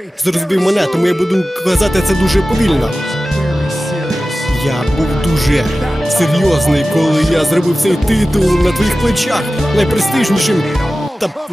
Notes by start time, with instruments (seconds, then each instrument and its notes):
0.58 lead electric guitar G4
0.95 lead electric guitar A4
1.34 lead electric guitar B4
1.71 fingered electric bass D1, distorted electric guitar D2, harmonium F3 D4, lead electric guitar A4, kick
1.75 distorted electric guitar A2 D3, harmonium A3, closed hi-hat
2.10 lead electric guitar A4
2.14 closed hi-hat
2.34 distorted electric guitar A2 D3, kick
2.52 fingered electric bass D1, distorted electric guitar D2 A2 D3, snare, closed hi-hat
2.88 distorted electric guitar D2, lead electric guitar B4
2.92 distorted electric guitar A2 D3, closed hi-hat
3.12 muted distorted electric guitar stroke
3.26 lead electric guitar C5
3.31 fingered electric bass D2, closed hi-hat
3.51 distorted electric guitar A2 D3
3.70 distorted electric guitar D2 A2 D3, closed hi-hat
3.91 muted distorted electric guitar stroke
4.03 lead electric guitar B4
4.10 distorted electric guitar D2 A2 D3, snare, closed hi-hat
4.48 kick, closed hi-hat
4.69 distorted electric guitar A2 D3
4.83 lead electric guitar A4
4.87 fingered electric bass D1, distorted electric guitar D2 A2 D3, kick, closed hi-hat
5.27 closed hi-hat
5.47 distorted electric guitar A2 D3, kick
5.65 fingered electric bass D1, distorted electric guitar D2 A2 D3, snare, closed hi-hat
6.02 lead electric guitar D5, closed hi-hat
6.06 distorted electric guitar D2 A2 D3
6.27 muted distorted electric guitar stroke
6.44 fingered electric bass D2, closed hi-hat
6.65 distorted electric guitar A2 D3
6.84 distorted electric guitar D2 A2 D3, closed hi-hat
7.05 muted distorted electric guitar stroke
7.23 distorted electric guitar D2 A2 D3, kick, snare, closed hi-hat
7.63 closed hi-hat
7.83 distorted electric guitar A2 D3
8.02 fingered electric bass D1, distorted electric guitar D2 A2 D3, kick, closed hi-hat
8.41 lead electric guitar C5, closed hi-hat
8.61 distorted electric guitar A2 D3, kick
8.79 fingered electric bass D1, distorted electric guitar D2 A2 D3, lead electric guitar B4, snare, closed hi-hat
9.19 distorted electric guitar D2 A2 D3, closed hi-hat
9.40 muted distorted electric guitar stroke
9.59 fingered electric bass D2, lead electric guitar A4, closed hi-hat
9.79 distorted electric guitar A2 D3
9.97 distorted electric guitar D2 A2 D3, lead electric guitar G4, closed hi-hat
10.18 muted distorted electric guitar stroke
10.36 distorted electric guitar D2 A2 D3, lead electric guitar A4, snare, closed hi-hat
10.74 lead electric guitar B4, kick, closed hi-hat
10.95 distorted electric guitar A2 D3